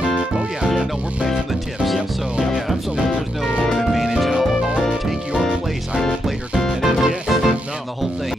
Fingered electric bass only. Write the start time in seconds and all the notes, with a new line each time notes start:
Already playing: F2
0.33 A2
0.63 C2
0.92 C2
1.50 E2
1.81 G2
2.10 C2
2.69 E2
2.84 D2
2.98 C2
3.13 A#1
3.26 A#1
3.86 D2
4.15 F2
4.46 A#1
5.04 D2
5.34 F2
5.64 F1
6.24 A1
6.54 C2
6.83 F2
6.98 F2
7.28 F2
7.43 F2
8.01 F2